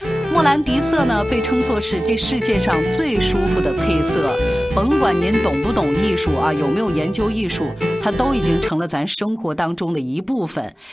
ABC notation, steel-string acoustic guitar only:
X:1
M:4/4
L:1/8
Q:"Swing" 1/4=193
K:Ador
V:1 name="Steel-string acoustic guitar"
[C,E,G,CEA] z [C,E,G,CEA] z [C,E,G,CEA] z [C,E,G,CEA] z | [D,A,CFA] z [D,A,CFA] z [D,A,CFA] z [D,A,CFA] z | [B,,F,A,DF] z [B,,F,A,DF] z [B,,F,A,DF] z [B,,F,A,DF] z | [^C,E,A,^CG] z [C,E,A,CG] z [C,E,A,CG] z [C,E,A,CG] z |
[D,G,CDG] z [D,G,CDG] z [D,G,CDG] z [D,G,CDG] z | [E,B,DG] z [E,B,DG] z [E,B,DG] z [E,B,DG] z | [E,G,CEA] z [E,G,CEA] z [E,G,CEA] z [E,G,CEA] z |]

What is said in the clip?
莫兰迪色呢，被称作是这世界上最舒服的配色。甭管您懂不懂艺术啊，有没有研究艺术，它都已经成了咱生活当中的一部分。